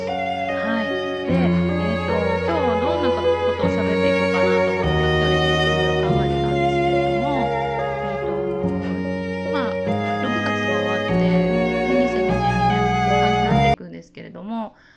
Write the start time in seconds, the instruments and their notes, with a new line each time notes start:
Already playing: grand piano F#2 C#4 C#5
0.08 cello C#4, violin F5, grand piano F#5
0.49 grand piano C#5, violin D#5
0.90 grand piano F#4
1.28 grand piano F2, cello F4, violin C#5
1.69 grand piano D4, cello G#4
2.09 cello A#4, grand piano B4
2.47 cello G#4, violin B4, grand piano G#5
2.86 cello F4, grand piano D5
3.24 cello G#4, grand piano B4
3.62 grand piano F#2, cello A#4, violin C#5
4.03 grand piano C#4
4.42 grand piano F#4 A#4
4.83 grand piano D#2, cello F#4, violin D#5
5.24 grand piano C#4
5.66 grand piano F#4 A#4
6.07 grand piano C#2, cello F4, violin F5
6.51 grand piano C#4
6.93 grand piano C#5
7.35 cello A#4, grand piano G#5
7.78 cello G#4, grand piano C#5
8.22 cello F4, grand piano G#4
8.63 grand piano F#2, violin A#4
9.05 grand piano C#4
9.45 grand piano A#4 C#5
9.86 grand piano G#2, cello G#4, violin F5
10.26 grand piano B3, violin D#5
10.68 grand piano G#4 C#5
11.08 grand piano A#1, cello F#4, violin C#5
11.50 grand piano A#3
11.89 grand piano F#4 C#5
12.29 grand piano B1, cello G#4, violin G#5
12.69 grand piano G#3, violin F#5
13.10 grand piano G#4 D5
13.51 grand piano C#2, cello A#4, violin F5